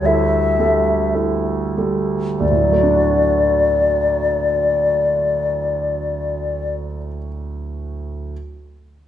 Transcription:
Already playing: grand piano D2 G3 A4
0.06 grand piano E4 A4, flute E5
0.60 grand piano G3 A4
1.15 grand piano E4 A4
1.77 grand piano G3 A4
2.40 grand piano D2, flute D5
2.51 grand piano A2
2.62 grand piano F#3
2.72 grand piano A3
2.83 grand piano D4
2.93 grand piano F#4

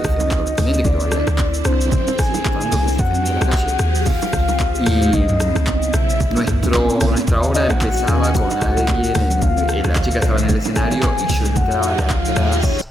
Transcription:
Already playing: string machine D#3 C#4 F#4, soft synth lead D#5
0.04 log drum bass C#2, kick, cross-stick, high bongo, shaker
0.20 low bongo, shaker
0.31 kick, clap, high bongo, shaker
0.47 shaker
0.58 log drum bass D2, string machine D3 C4 E4, cross-stick, open hi-hat, low conga, shaker
0.73 high bongo, shaker
0.84 log drum bass D2, soft synth lead D5, kick, low conga, shaker
1.00 shaker
1.12 cross-stick, shaker
1.27 log drum bass D2, cross-stick, low bongo, shaker
1.38 kick, clap, high bongo, shaker
1.54 shaker
1.65 log drum bass C2, soft synth lead C5, cross-stick, shaker
1.81 shaker
1.92 kick, low conga, shaker
2.07 low bongo, shaker
2.19 soft synth lead G#5, kick, cross-stick, high bongo, shaker
2.34 low bongo, shaker
2.45 kick, clap, high bongo, shaker
2.61 shaker
2.72 log drum bass C2, open hi-hat, low conga, shaker
2.88 high bongo, shaker
2.99 log drum bass F2, string machine F3 C4 G4 G#4, soft synth lead F#5, kick, low conga, shaker
3.14 shaker
3.26 shaker
3.41 log drum bass C2, cross-stick, low bongo, shaker
3.52 kick, clap, high bongo, shaker
3.68 shaker
3.79 log drum bass D#2, cross-stick, shaker
3.95 shaker
4.06 soft synth lead F5, kick, low conga, shaker
4.22 low bongo, shaker
4.33 log drum bass C#2, kick, cross-stick, high bongo, shaker
4.48 low bongo, shaker
4.60 kick, clap, high bongo, shaker
4.75 shaker
4.86 log drum bass D#2, cross-stick, open hi-hat, low conga, shaker
5.02 high bongo, shaker
5.13 log drum bass C#2, string machine C#3 B3 E4, soft synth lead D#5, kick, low conga, shaker
5.29 mid tom, shaker
5.40 cross-stick, low bongo, shaker
5.55 log drum bass C#2, cross-stick, low bongo, shaker
5.67 kick, clap, high bongo, shaker
5.82 shaker
5.94 log drum bass B1, soft synth lead E5, cross-stick, shaker
6.10 shaker
6.20 log drum bass B1, kick, low conga, shaker
6.36 low bongo, shaker
6.47 log drum bass C#2, kick, cross-stick, mid tom, high bongo, shaker
6.63 log drum bass C#2, low bongo, shaker
6.74 log drum bass B1, kick, clap, high bongo, shaker
6.90 shaker
7.01 log drum bass B1, cross-stick, open hi-hat, low conga, shaker
7.16 high bongo, shaker
7.27 log drum bass D#2, string machine D#3 C#4 F#4, kick, low conga, shaker
7.43 shaker
7.55 soft synth lead D#5, shaker
7.70 log drum bass A#1, soft synth lead F#5, cross-stick, low bongo, shaker
7.81 kick, clap, high bongo, shaker
7.97 shaker
8.08 log drum bass D#2, soft synth lead G#5, cross-stick, shaker
8.24 shaker
8.35 soft synth lead F#5, kick, low conga, shaker
8.50 low bongo, shaker
8.62 log drum bass C#2, kick, cross-stick, high bongo, shaker
8.77 low bongo, shaker
8.88 kick, clap, high bongo, shaker
9.04 shaker
9.15 log drum bass D2, string machine D3 E3 C4, cross-stick, open hi-hat, low conga, shaker
9.30 high bongo, shaker
9.42 log drum bass D2, soft synth lead F5, kick, low conga, shaker
9.57 shaker
9.69 cross-stick, shaker
9.84 log drum bass D2, cross-stick, low bongo, shaker
9.95 kick, clap, high bongo, shaker
10.11 shaker
10.22 log drum bass C2, cross-stick, shaker
10.38 shaker
10.49 kick, low conga, shaker
10.65 low bongo, shaker
10.76 soft synth lead G#5, kick, cross-stick, high bongo, shaker
10.91 low bongo, shaker
11.03 kick, clap, high bongo, shaker
11.18 shaker
11.29 log drum bass C2, open hi-hat, low conga, shaker
11.45 high bongo, shaker
11.51 soft synth lead G#5
11.56 log drum bass F2, string machine F3 D#4 G4 G#4, soft synth lead F#5, kick, low conga, shaker
11.71 shaker
11.83 shaker
11.98 log drum bass C#2, cross-stick, low bongo, shaker
12.10 soft synth lead F5, kick, clap, high bongo, shaker
12.25 shaker
12.36 log drum bass D#2, cross-stick, shaker
12.52 shaker
12.63 soft synth lead C#5, kick, low conga, shaker

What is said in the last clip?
FM correspondiente, que todavía actualmente sigue estando, que es FM de la Calle. Y nuestro, nuestra obra empezaba con alguien, en, la chica estaba en el escenario y yo entraba de atrás